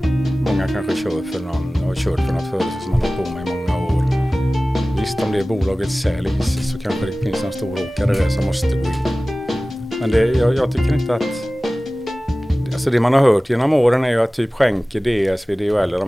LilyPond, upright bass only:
\new Staff \with { instrumentName = "Upright bass" } { \clef bass \time 5/4 \key c \dorian \tempo 4 = 140 c,2 r4. c,16 r16 c,8 c,8 | c,8 r2. bes,,8 c,4 | c,2 r4. c,16 r16 bes,,8 c,8 | c,8 r2. d,8 c,4 |
c,2 r4. c,16 r16 c,8 c,8 | c,8 r2. d,8 c,4 | }